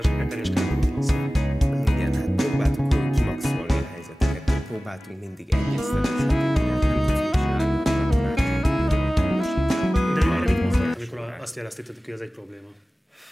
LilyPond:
<<
  \new Staff \with { instrumentName = "Tenor saxophone" } { \time 7/8 \key cis \minor \tempo 4 = 115 r2. r8 | r2. r8 | r2. r8 | r8 b4 e'8 dis'4. |
fis'8 e'8 e'8 ais8 cis'8 e'8 dis'8~ | dis'8 e'4 b4 ais8 b8 | }
  \new Staff \with { instrumentName = "Tine electric piano" } { \time 7/8 \key cis \minor << { r2 r8 cis''4 | r2. r8 | <cis' e' gis'>8 r8 <cis' e' gis'>8 <cis' e' gis'>8 r4. | r2. r8 |
r2. r8 | r2. r8 | } \\ { <b dis' e' gis'>4 <b dis' e' fis'>4 <b dis' e' gis'>4. | <b dis' e' b'>4 <b dis' e' b'>4 <b dis' e' fis'>4. | r2. r8 | <gis b dis' e'>4 <gis b dis' fis'>4 <gis b dis' fis'>4. |
<gis b dis' e'>4 <gis b dis' fis'>4 <gis b dis' e'>4. | <gis b cis' e'>4 <gis b cis' e'>4 <gis b cis' e'>4. | } >> }
  \new Staff \with { instrumentName = "Clean electric guitar" } { \time 7/8 \key cis \minor <e b dis' gis'>8 r8 <e b dis' gis'>8 r8 <e b dis' gis'>8 <b dis' gis'>8 r8 | <e b dis' gis'>8 r8 <e b dis' gis'>8 r8 <e b dis' gis'>8 <b dis' gis'>8 <e b dis' gis'>8 | <b cis' e'>8 r8 <b cis' e'>8 <b cis' e'>8 r4. | <e b dis' gis'>8 r8 <e b dis' gis'>8 <b dis' gis'>8 <e b dis' gis'>8 <b dis' gis'>8 <e b dis' gis'>8 |
<e b dis' gis'>8 r8 <e b dis' gis'>8 r8 <e b dis' gis'>8 <b dis' gis'>8 <e b dis' gis'>8 | <e b cis' gis'>8 r8 <e b cis' gis'>8 <b cis' gis'>8 <e b cis' gis'>8 <b cis' gis'>8 <e b cis' gis'>8 | }
  \new Staff \with { instrumentName = "Fingered electric bass" } { \clef bass \time 7/8 \key cis \minor cis,8 r16 fis,8 cis,16 r16 cis8. cis,8 cis8 | cis,8. fis,16 r16 cis8 cis8. gis,,16 r16 cis16 r16 | cis,16 r8. cis,16 r16 cis,16 r4. r16 | cis,16 cis16 r16 gis,,16 r16 cis8. b,,8 cis,16 cis,8 r16 |
cis,4 cis,4 b,,8 cis16 cis,8. | fis,16 fis16 r16 cis,16 r16 fis8. e,8 fis,16 fis,8 r16 | }
  \new DrumStaff \with { instrumentName = "Drums" } \drummode { \time 7/8 <hh bd>8 hh8 <hh sn>8 <hh bd>8 <hh bd>8 <hh bd sn>8 <hh bd>8 | <hh bd>8 hh8 <hh sn>8 <hh bd>8 <hh bd>8 <hh bd>8 <hh sn>8 | <bd sn>4 <bd sn>8 <bd sn>8 r4. | <cymc bd>8 hh8 <hh sn>8 <hh bd>8 <hh bd>8 <hh bd>8 <hh bd>8 |
<hh bd>8 hh8 <hh sn>8 <hh bd>8 <hh bd>8 <hh bd>8 <hh bd>8 | <hh bd>8 hh8 <hh sn>8 <hh bd>8 <hh bd>8 <hh bd>8 <hh bd>8 | }
>>